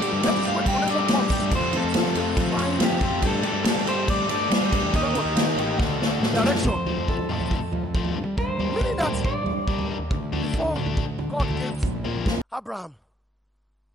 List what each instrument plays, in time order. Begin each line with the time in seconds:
Already playing: clean electric guitar D5
0.01 distorted electric guitar G3 A3 D4 G4, picked electric bass G3, ride
0.13 picked electric bass G2
0.22 distorted electric guitar G3 A3 D4 G4, picked electric bass G3, clean electric guitar D5, snare, ride
0.43 picked electric bass G2, distorted electric guitar G3 A3 D4 G4, ride
0.48 clean electric guitar F5
0.66 distorted electric guitar G3 A3 D4 G4, picked electric bass G3, clean electric guitar G5, kick, ride
0.87 picked electric bass G2, distorted electric guitar G3 A3 D4 G4, clean electric guitar D5, ride
1.08 distorted electric guitar G3 A3 D4 G4, picked electric bass G3, snare, ride
1.30 picked electric bass G2, distorted electric guitar G3 A3 D4 G4, kick, ride
1.41 picked electric bass G2
1.51 picked electric bass F2, distorted electric guitar F2 C3 F3 A3 C4, kick, ride
1.55 distorted electric guitar F4, clean electric guitar C5
1.73 distorted electric guitar F2 C3 F3 A3 C4 F4, picked electric bass F3, ride
1.77 clean electric guitar A4
1.84 picked electric bass F2
1.94 distorted electric guitar F2 C3 F3 A3 C4 F4, picked electric bass F3, snare, ride
2.06 snare
2.15 picked electric bass F2, distorted electric guitar F2 C3 F3 A3 C4, ride
2.20 distorted electric guitar F4
2.37 distorted electric guitar F2 C3 F3 A3 C4 F4, picked electric bass F3, kick, ride
2.57 distorted electric guitar F2 C3 F3 A3 C4 F4, picked electric bass F2, ride
2.79 distorted electric guitar F2 C3 F3 A3 C4 F4, picked electric bass F3, snare, ride
2.85 clean electric guitar G4
3.00 distorted electric guitar F2 C3 F3 A3 C4 F4, picked electric bass F2, kick, ride
3.12 picked electric bass F2
3.21 picked electric bass G2, distorted electric guitar G3 A3 D4 G4, kick, ride
3.27 clean electric guitar A4
3.43 picked electric bass G3, distorted electric guitar G3 A3 D4 G4, ride
3.47 clean electric guitar A4
3.53 picked electric bass G2
3.65 distorted electric guitar G3 A3 D4 G4, picked electric bass G3, snare, ride
3.77 snare
3.86 picked electric bass G2, distorted electric guitar G3 A3 D4 G4, clean electric guitar C5, ride
4.08 distorted electric guitar G3 A3 D4 G4, picked electric bass G3, clean electric guitar D5, kick, ride
4.29 picked electric bass G2, distorted electric guitar G3 A3 D4 G4, clean electric guitar D5, ride
4.50 picked electric bass G3, distorted electric guitar G3 A3 D4, snare, ride
4.54 distorted electric guitar G4
4.72 picked electric bass G2, distorted electric guitar G3 A3 D4 G4, kick, ride
4.83 picked electric bass E2
4.93 picked electric bass D#2, distorted electric guitar D#3 A#3 D#4 G4, clean electric guitar D#5, kick, ride
5.14 distorted electric guitar D#3 A#3 D#4 G4, picked electric bass D#3, ride
5.25 picked electric bass D#2
5.36 picked electric bass D#3, distorted electric guitar D#3 A#3 D#4 G4, synth bell F5, snare, ride
5.57 picked electric bass A1, distorted electric guitar D#3 A#3 D#4 G4, synth bell G5, ride
5.78 picked electric bass D2, distorted electric guitar D3 A3 D4 F#4, synth bell F#5, kick, snare
5.99 picked electric bass D2, distorted electric guitar D3 A3 D4 F#4, snare
6.20 picked electric bass A2, distorted electric guitar D3 A3 D4, snare
6.25 distorted electric guitar F#4
6.34 snare
6.43 picked electric bass F#2, distorted electric guitar D3 A3 D4 F#4, synth bell A5, snare
6.55 snare
6.65 picked electric bass F2, clean electric guitar C5, kick, floor tom
6.86 picked electric bass F3, distorted electric guitar F3 A3 C4 F4, floor tom
6.98 picked electric bass F2
7.08 picked electric bass F3, clean electric guitar A4, kick
7.19 floor tom
7.29 picked electric bass F2, distorted electric guitar F3 A3 C4 F4, mid tom
7.40 picked electric bass F3, floor tom
7.51 picked electric bass F2, kick
7.72 picked electric bass F3, floor tom
7.83 picked electric bass F2
7.94 picked electric bass F3, distorted electric guitar F3 A3 C4 F4, kick
8.04 floor tom
8.16 picked electric bass G2
8.25 picked electric bass G3
8.37 picked electric bass G2, clean electric guitar C5, kick, floor tom
8.58 picked electric bass G3, distorted electric guitar G3 A#3 D4 G4, floor tom
8.70 picked electric bass G2
8.81 picked electric bass G3, kick
8.93 floor tom
9.01 picked electric bass G2, distorted electric guitar A#3 D4 G4, mid tom
9.05 distorted electric guitar G3
9.12 picked electric bass G3, floor tom
9.25 picked electric bass G2, clean electric guitar D5, kick
9.44 picked electric bass G3, floor tom
9.53 picked electric bass G2
9.67 picked electric bass G3, distorted electric guitar G3 A#3 D4 G4, kick
9.79 floor tom
9.88 picked electric bass G2
9.99 picked electric bass D#2
10.11 picked electric bass D2, kick, floor tom
10.32 distorted electric guitar D3 A3 D4 F#4, picked electric bass D3, floor tom
10.44 picked electric bass D2
10.54 picked electric bass D3, kick
10.64 floor tom
10.75 picked electric bass D2, distorted electric guitar D3 A3 D4 F#4, mid tom
10.86 picked electric bass D3, floor tom
10.97 picked electric bass D2, kick
11.18 picked electric bass D3, floor tom
11.31 picked electric bass D2
11.39 distorted electric guitar D3 A3 D4 F#4, picked electric bass D3, kick
11.50 floor tom
11.63 picked electric bass D2
11.73 picked electric bass D2
11.83 picked electric bass A#1, kick, floor tom
12.04 picked electric bass A#2, distorted electric guitar F3 A#3 C4 F4, floor tom
12.15 picked electric bass A#1
12.26 picked electric bass A#2, kick, snare
12.37 floor tom